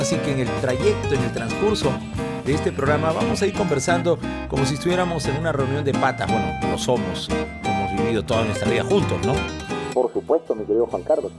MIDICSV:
0, 0, Header, 1, 5, 480
1, 0, Start_track
1, 0, Key_signature, -3, "minor"
1, 0, Tempo, 341686
1, 1121, Time_signature, 4, 2, 24, 8
1, 13975, End_track
2, 0, Start_track
2, 0, Title_t, "Steel-string acoustic guitar"
2, 0, Program_c, 0, 25
2, 5, Note_on_c, 0, 73, 87
2, 169, Note_off_c, 0, 73, 0
2, 191, Note_on_c, 0, 74, 77
2, 901, Note_off_c, 0, 74, 0
2, 973, Note_on_c, 0, 72, 78
2, 1157, Note_off_c, 0, 72, 0
2, 1157, Note_on_c, 0, 70, 68
2, 1429, Note_off_c, 0, 70, 0
2, 1452, Note_on_c, 0, 68, 77
2, 1614, Note_off_c, 0, 68, 0
2, 1620, Note_on_c, 0, 67, 68
2, 1901, Note_off_c, 0, 67, 0
2, 1921, Note_on_c, 0, 65, 77
2, 2088, Note_off_c, 0, 65, 0
2, 2107, Note_on_c, 0, 63, 62
2, 2543, Note_off_c, 0, 63, 0
2, 4513, Note_on_c, 0, 75, 67
2, 4947, Note_off_c, 0, 75, 0
2, 5011, Note_on_c, 0, 77, 75
2, 5713, Note_off_c, 0, 77, 0
2, 6437, Note_on_c, 0, 74, 64
2, 6868, Note_off_c, 0, 74, 0
2, 6912, Note_on_c, 0, 75, 71
2, 7622, Note_off_c, 0, 75, 0
2, 8351, Note_on_c, 0, 77, 76
2, 8785, Note_off_c, 0, 77, 0
2, 8833, Note_on_c, 0, 79, 95
2, 9543, Note_off_c, 0, 79, 0
2, 10273, Note_on_c, 0, 77, 72
2, 10705, Note_off_c, 0, 77, 0
2, 10747, Note_on_c, 0, 79, 80
2, 11458, Note_off_c, 0, 79, 0
2, 11699, Note_on_c, 0, 75, 81
2, 11979, Note_off_c, 0, 75, 0
2, 12015, Note_on_c, 0, 72, 81
2, 12174, Note_off_c, 0, 72, 0
2, 12197, Note_on_c, 0, 67, 65
2, 12468, Note_off_c, 0, 67, 0
2, 12506, Note_on_c, 0, 63, 79
2, 12660, Note_off_c, 0, 63, 0
2, 12676, Note_on_c, 0, 65, 67
2, 12947, Note_off_c, 0, 65, 0
2, 12966, Note_on_c, 0, 67, 92
2, 13129, Note_off_c, 0, 67, 0
2, 13159, Note_on_c, 0, 65, 81
2, 13317, Note_off_c, 0, 65, 0
2, 13317, Note_on_c, 0, 63, 68
2, 13454, Note_off_c, 0, 63, 0
2, 13480, Note_on_c, 0, 67, 81
2, 13616, Note_off_c, 0, 67, 0
2, 13630, Note_on_c, 0, 68, 71
2, 13904, Note_off_c, 0, 68, 0
2, 13931, Note_on_c, 0, 71, 86
2, 13975, Note_off_c, 0, 71, 0
2, 13975, End_track
3, 0, Start_track
3, 0, Title_t, "Steel-string acoustic guitar"
3, 0, Program_c, 1, 25
3, 162, Note_on_c, 1, 48, 62
3, 169, Note_on_c, 1, 55, 63
3, 170, Note_on_c, 1, 58, 70
3, 174, Note_on_c, 1, 67, 66
3, 177, Note_on_c, 1, 63, 67
3, 457, Note_off_c, 1, 48, 0
3, 460, Note_off_c, 1, 55, 0
3, 460, Note_off_c, 1, 58, 0
3, 462, Note_off_c, 1, 67, 0
3, 464, Note_off_c, 1, 63, 0
3, 644, Note_on_c, 1, 48, 78
3, 646, Note_on_c, 1, 55, 83
3, 654, Note_on_c, 1, 58, 78
3, 657, Note_on_c, 1, 63, 80
3, 659, Note_on_c, 1, 67, 82
3, 799, Note_off_c, 1, 48, 0
3, 800, Note_off_c, 1, 55, 0
3, 804, Note_off_c, 1, 58, 0
3, 805, Note_off_c, 1, 63, 0
3, 806, Note_off_c, 1, 67, 0
3, 1119, Note_on_c, 1, 48, 59
3, 1119, Note_on_c, 1, 55, 65
3, 1119, Note_on_c, 1, 58, 70
3, 1129, Note_on_c, 1, 63, 60
3, 1137, Note_on_c, 1, 67, 65
3, 1416, Note_off_c, 1, 48, 0
3, 1416, Note_off_c, 1, 55, 0
3, 1416, Note_off_c, 1, 58, 0
3, 1421, Note_off_c, 1, 63, 0
3, 1425, Note_off_c, 1, 67, 0
3, 1601, Note_on_c, 1, 48, 71
3, 1605, Note_on_c, 1, 55, 74
3, 1607, Note_on_c, 1, 58, 81
3, 1609, Note_on_c, 1, 63, 84
3, 1618, Note_on_c, 1, 67, 88
3, 1758, Note_off_c, 1, 48, 0
3, 1760, Note_off_c, 1, 55, 0
3, 1761, Note_off_c, 1, 58, 0
3, 1762, Note_off_c, 1, 63, 0
3, 1767, Note_off_c, 1, 67, 0
3, 2090, Note_on_c, 1, 48, 61
3, 2099, Note_on_c, 1, 55, 60
3, 2101, Note_on_c, 1, 58, 62
3, 2105, Note_on_c, 1, 63, 60
3, 2106, Note_on_c, 1, 67, 67
3, 2382, Note_off_c, 1, 48, 0
3, 2386, Note_off_c, 1, 55, 0
3, 2387, Note_off_c, 1, 58, 0
3, 2389, Note_off_c, 1, 63, 0
3, 2390, Note_off_c, 1, 67, 0
3, 2571, Note_on_c, 1, 48, 86
3, 2577, Note_on_c, 1, 55, 94
3, 2583, Note_on_c, 1, 58, 90
3, 2583, Note_on_c, 1, 63, 87
3, 2589, Note_on_c, 1, 67, 84
3, 2724, Note_off_c, 1, 48, 0
3, 2727, Note_off_c, 1, 55, 0
3, 2730, Note_off_c, 1, 58, 0
3, 2730, Note_off_c, 1, 63, 0
3, 2733, Note_off_c, 1, 67, 0
3, 3051, Note_on_c, 1, 48, 61
3, 3059, Note_on_c, 1, 55, 61
3, 3060, Note_on_c, 1, 58, 62
3, 3064, Note_on_c, 1, 63, 67
3, 3070, Note_on_c, 1, 67, 60
3, 3343, Note_off_c, 1, 48, 0
3, 3347, Note_off_c, 1, 55, 0
3, 3347, Note_off_c, 1, 58, 0
3, 3350, Note_off_c, 1, 63, 0
3, 3352, Note_off_c, 1, 67, 0
3, 3541, Note_on_c, 1, 55, 71
3, 3545, Note_on_c, 1, 48, 75
3, 3547, Note_on_c, 1, 63, 78
3, 3549, Note_on_c, 1, 58, 71
3, 3559, Note_on_c, 1, 67, 90
3, 3689, Note_off_c, 1, 55, 0
3, 3691, Note_off_c, 1, 48, 0
3, 3692, Note_off_c, 1, 63, 0
3, 3693, Note_off_c, 1, 58, 0
3, 3698, Note_off_c, 1, 67, 0
3, 4012, Note_on_c, 1, 48, 63
3, 4019, Note_on_c, 1, 55, 70
3, 4023, Note_on_c, 1, 58, 62
3, 4023, Note_on_c, 1, 67, 70
3, 4024, Note_on_c, 1, 63, 64
3, 4304, Note_off_c, 1, 48, 0
3, 4307, Note_off_c, 1, 55, 0
3, 4309, Note_off_c, 1, 58, 0
3, 4309, Note_off_c, 1, 67, 0
3, 4310, Note_off_c, 1, 63, 0
3, 4497, Note_on_c, 1, 48, 93
3, 4499, Note_on_c, 1, 55, 89
3, 4502, Note_on_c, 1, 58, 87
3, 4504, Note_on_c, 1, 67, 94
3, 4507, Note_on_c, 1, 63, 83
3, 4647, Note_off_c, 1, 48, 0
3, 4648, Note_off_c, 1, 55, 0
3, 4650, Note_off_c, 1, 58, 0
3, 4651, Note_off_c, 1, 67, 0
3, 4652, Note_off_c, 1, 63, 0
3, 4974, Note_on_c, 1, 53, 65
3, 4980, Note_on_c, 1, 60, 63
3, 4983, Note_on_c, 1, 63, 69
3, 4995, Note_on_c, 1, 68, 65
3, 5265, Note_off_c, 1, 53, 0
3, 5268, Note_off_c, 1, 60, 0
3, 5269, Note_off_c, 1, 63, 0
3, 5275, Note_off_c, 1, 68, 0
3, 5449, Note_on_c, 1, 53, 76
3, 5454, Note_on_c, 1, 60, 82
3, 5464, Note_on_c, 1, 63, 76
3, 5464, Note_on_c, 1, 68, 88
3, 5603, Note_off_c, 1, 53, 0
3, 5606, Note_off_c, 1, 60, 0
3, 5611, Note_off_c, 1, 63, 0
3, 5611, Note_off_c, 1, 68, 0
3, 5934, Note_on_c, 1, 53, 60
3, 5941, Note_on_c, 1, 60, 60
3, 5947, Note_on_c, 1, 63, 72
3, 5952, Note_on_c, 1, 68, 67
3, 6225, Note_off_c, 1, 53, 0
3, 6228, Note_off_c, 1, 60, 0
3, 6231, Note_off_c, 1, 63, 0
3, 6234, Note_off_c, 1, 68, 0
3, 6406, Note_on_c, 1, 53, 83
3, 6413, Note_on_c, 1, 60, 96
3, 6424, Note_on_c, 1, 63, 88
3, 6427, Note_on_c, 1, 68, 100
3, 6562, Note_off_c, 1, 53, 0
3, 6565, Note_off_c, 1, 60, 0
3, 6571, Note_off_c, 1, 63, 0
3, 6572, Note_off_c, 1, 68, 0
3, 6873, Note_on_c, 1, 53, 65
3, 6881, Note_on_c, 1, 60, 71
3, 6886, Note_on_c, 1, 63, 64
3, 6888, Note_on_c, 1, 68, 69
3, 7174, Note_off_c, 1, 53, 0
3, 7178, Note_off_c, 1, 60, 0
3, 7181, Note_off_c, 1, 63, 0
3, 7182, Note_off_c, 1, 68, 0
3, 7363, Note_on_c, 1, 53, 81
3, 7371, Note_on_c, 1, 60, 85
3, 7372, Note_on_c, 1, 63, 86
3, 7379, Note_on_c, 1, 68, 86
3, 7520, Note_off_c, 1, 53, 0
3, 7524, Note_off_c, 1, 60, 0
3, 7524, Note_off_c, 1, 63, 0
3, 7528, Note_off_c, 1, 68, 0
3, 7856, Note_on_c, 1, 53, 64
3, 7863, Note_on_c, 1, 60, 61
3, 7863, Note_on_c, 1, 63, 68
3, 7864, Note_on_c, 1, 68, 73
3, 8145, Note_off_c, 1, 53, 0
3, 8149, Note_off_c, 1, 60, 0
3, 8149, Note_off_c, 1, 63, 0
3, 8150, Note_off_c, 1, 68, 0
3, 8336, Note_on_c, 1, 60, 90
3, 8337, Note_on_c, 1, 53, 90
3, 8344, Note_on_c, 1, 63, 90
3, 8348, Note_on_c, 1, 68, 92
3, 8487, Note_off_c, 1, 53, 0
3, 8487, Note_off_c, 1, 60, 0
3, 8490, Note_off_c, 1, 63, 0
3, 8493, Note_off_c, 1, 68, 0
3, 8806, Note_on_c, 1, 48, 61
3, 8810, Note_on_c, 1, 58, 63
3, 8812, Note_on_c, 1, 55, 68
3, 8819, Note_on_c, 1, 63, 66
3, 8823, Note_on_c, 1, 67, 64
3, 9100, Note_off_c, 1, 48, 0
3, 9102, Note_off_c, 1, 58, 0
3, 9103, Note_off_c, 1, 55, 0
3, 9107, Note_off_c, 1, 63, 0
3, 9108, Note_off_c, 1, 67, 0
3, 9296, Note_on_c, 1, 48, 77
3, 9296, Note_on_c, 1, 55, 81
3, 9299, Note_on_c, 1, 58, 81
3, 9307, Note_on_c, 1, 63, 77
3, 9311, Note_on_c, 1, 67, 82
3, 9446, Note_off_c, 1, 48, 0
3, 9446, Note_off_c, 1, 55, 0
3, 9447, Note_off_c, 1, 58, 0
3, 9451, Note_off_c, 1, 63, 0
3, 9454, Note_off_c, 1, 67, 0
3, 9771, Note_on_c, 1, 48, 69
3, 9782, Note_on_c, 1, 55, 66
3, 9783, Note_on_c, 1, 58, 62
3, 9786, Note_on_c, 1, 63, 64
3, 9787, Note_on_c, 1, 67, 67
3, 10062, Note_off_c, 1, 48, 0
3, 10067, Note_off_c, 1, 55, 0
3, 10068, Note_off_c, 1, 58, 0
3, 10070, Note_off_c, 1, 63, 0
3, 10070, Note_off_c, 1, 67, 0
3, 10248, Note_on_c, 1, 48, 86
3, 10249, Note_on_c, 1, 55, 90
3, 10257, Note_on_c, 1, 58, 88
3, 10261, Note_on_c, 1, 63, 100
3, 10262, Note_on_c, 1, 67, 86
3, 10402, Note_off_c, 1, 48, 0
3, 10402, Note_off_c, 1, 55, 0
3, 10406, Note_off_c, 1, 58, 0
3, 10408, Note_off_c, 1, 63, 0
3, 10409, Note_off_c, 1, 67, 0
3, 10727, Note_on_c, 1, 48, 60
3, 10730, Note_on_c, 1, 55, 68
3, 10730, Note_on_c, 1, 58, 68
3, 10739, Note_on_c, 1, 63, 68
3, 10743, Note_on_c, 1, 67, 67
3, 11020, Note_off_c, 1, 48, 0
3, 11021, Note_off_c, 1, 55, 0
3, 11021, Note_off_c, 1, 58, 0
3, 11026, Note_off_c, 1, 63, 0
3, 11028, Note_off_c, 1, 67, 0
3, 11196, Note_on_c, 1, 48, 83
3, 11202, Note_on_c, 1, 55, 77
3, 11203, Note_on_c, 1, 58, 86
3, 11209, Note_on_c, 1, 63, 81
3, 11212, Note_on_c, 1, 67, 86
3, 11355, Note_off_c, 1, 48, 0
3, 11358, Note_off_c, 1, 55, 0
3, 11358, Note_off_c, 1, 58, 0
3, 11362, Note_off_c, 1, 63, 0
3, 11363, Note_off_c, 1, 67, 0
3, 11675, Note_on_c, 1, 48, 63
3, 11685, Note_on_c, 1, 55, 60
3, 11686, Note_on_c, 1, 58, 59
3, 11691, Note_on_c, 1, 63, 74
3, 11694, Note_on_c, 1, 67, 74
3, 11974, Note_off_c, 1, 48, 0
3, 11978, Note_off_c, 1, 55, 0
3, 11979, Note_off_c, 1, 58, 0
3, 11981, Note_off_c, 1, 63, 0
3, 11983, Note_off_c, 1, 67, 0
3, 12149, Note_on_c, 1, 48, 86
3, 12151, Note_on_c, 1, 55, 77
3, 12158, Note_on_c, 1, 63, 94
3, 12159, Note_on_c, 1, 58, 97
3, 12166, Note_on_c, 1, 67, 88
3, 12311, Note_off_c, 1, 48, 0
3, 12312, Note_off_c, 1, 55, 0
3, 12316, Note_off_c, 1, 58, 0
3, 12316, Note_off_c, 1, 63, 0
3, 12320, Note_off_c, 1, 67, 0
3, 12631, Note_on_c, 1, 53, 65
3, 12635, Note_on_c, 1, 50, 72
3, 12635, Note_on_c, 1, 59, 66
3, 12637, Note_on_c, 1, 62, 66
3, 12647, Note_on_c, 1, 67, 65
3, 12931, Note_off_c, 1, 53, 0
3, 12933, Note_off_c, 1, 50, 0
3, 12933, Note_off_c, 1, 59, 0
3, 12934, Note_off_c, 1, 62, 0
3, 12938, Note_off_c, 1, 67, 0
3, 13110, Note_on_c, 1, 50, 85
3, 13118, Note_on_c, 1, 53, 74
3, 13122, Note_on_c, 1, 59, 86
3, 13125, Note_on_c, 1, 67, 85
3, 13128, Note_on_c, 1, 62, 84
3, 13271, Note_off_c, 1, 50, 0
3, 13275, Note_off_c, 1, 53, 0
3, 13277, Note_off_c, 1, 59, 0
3, 13279, Note_off_c, 1, 67, 0
3, 13280, Note_off_c, 1, 62, 0
3, 13609, Note_on_c, 1, 50, 59
3, 13611, Note_on_c, 1, 53, 60
3, 13618, Note_on_c, 1, 59, 63
3, 13622, Note_on_c, 1, 62, 74
3, 13628, Note_on_c, 1, 67, 68
3, 13899, Note_off_c, 1, 50, 0
3, 13900, Note_off_c, 1, 53, 0
3, 13904, Note_off_c, 1, 59, 0
3, 13906, Note_off_c, 1, 62, 0
3, 13909, Note_off_c, 1, 67, 0
3, 13975, End_track
4, 0, Start_track
4, 0, Title_t, "Upright bass"
4, 0, Program_c, 2, 32
4, 0, Note_on_c, 2, 38, 93
4, 142, Note_off_c, 2, 38, 0
4, 159, Note_on_c, 2, 34, 86
4, 626, Note_off_c, 2, 34, 0
4, 634, Note_on_c, 2, 32, 81
4, 1103, Note_off_c, 2, 32, 0
4, 1120, Note_on_c, 2, 31, 89
4, 1587, Note_off_c, 2, 31, 0
4, 1600, Note_on_c, 2, 34, 93
4, 2067, Note_off_c, 2, 34, 0
4, 2076, Note_on_c, 2, 36, 90
4, 2357, Note_off_c, 2, 36, 0
4, 2550, Note_on_c, 2, 38, 89
4, 3023, Note_off_c, 2, 38, 0
4, 3030, Note_on_c, 2, 39, 82
4, 3313, Note_off_c, 2, 39, 0
4, 3514, Note_on_c, 2, 41, 88
4, 3985, Note_off_c, 2, 41, 0
4, 3998, Note_on_c, 2, 43, 78
4, 4467, Note_off_c, 2, 43, 0
4, 4483, Note_on_c, 2, 42, 80
4, 4950, Note_off_c, 2, 42, 0
4, 4964, Note_on_c, 2, 41, 79
4, 5241, Note_off_c, 2, 41, 0
4, 5454, Note_on_c, 2, 34, 87
4, 5910, Note_off_c, 2, 34, 0
4, 5918, Note_on_c, 2, 36, 78
4, 6387, Note_off_c, 2, 36, 0
4, 6400, Note_on_c, 2, 38, 84
4, 6868, Note_off_c, 2, 38, 0
4, 6881, Note_on_c, 2, 36, 88
4, 7348, Note_off_c, 2, 36, 0
4, 7360, Note_on_c, 2, 34, 93
4, 7828, Note_off_c, 2, 34, 0
4, 7842, Note_on_c, 2, 32, 79
4, 8309, Note_off_c, 2, 32, 0
4, 8321, Note_on_c, 2, 34, 84
4, 8784, Note_off_c, 2, 34, 0
4, 8792, Note_on_c, 2, 36, 93
4, 9263, Note_off_c, 2, 36, 0
4, 9276, Note_on_c, 2, 38, 85
4, 9745, Note_off_c, 2, 38, 0
4, 9752, Note_on_c, 2, 39, 86
4, 10217, Note_off_c, 2, 39, 0
4, 10226, Note_on_c, 2, 38, 86
4, 10699, Note_off_c, 2, 38, 0
4, 10712, Note_on_c, 2, 36, 92
4, 11182, Note_off_c, 2, 36, 0
4, 11191, Note_on_c, 2, 39, 81
4, 11662, Note_off_c, 2, 39, 0
4, 11669, Note_on_c, 2, 43, 80
4, 12140, Note_off_c, 2, 43, 0
4, 12150, Note_on_c, 2, 46, 87
4, 12620, Note_off_c, 2, 46, 0
4, 12626, Note_on_c, 2, 43, 86
4, 13098, Note_off_c, 2, 43, 0
4, 13112, Note_on_c, 2, 39, 89
4, 13581, Note_off_c, 2, 39, 0
4, 13592, Note_on_c, 2, 41, 82
4, 13975, Note_off_c, 2, 41, 0
4, 13975, End_track
5, 0, Start_track
5, 0, Title_t, "Muted upright bass strokes"
5, 2382, Note_on_c, 9, 29, 38
5, 2522, Note_off_c, 9, 29, 0
5, 3332, Note_on_c, 9, 29, 38
5, 3473, Note_off_c, 9, 29, 0
5, 5264, Note_on_c, 9, 29, 37
5, 5404, Note_off_c, 9, 29, 0
5, 13975, End_track
0, 0, End_of_file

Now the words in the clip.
Así que en el trayecto, en el transcurso de este programa vamos a ir conversando como si estuviéramos en una reunión de patas. Bueno, lo somos, hemos vivido toda nuestra vida juntos, ¿no? Por supuesto, mi querido Juan Carlos.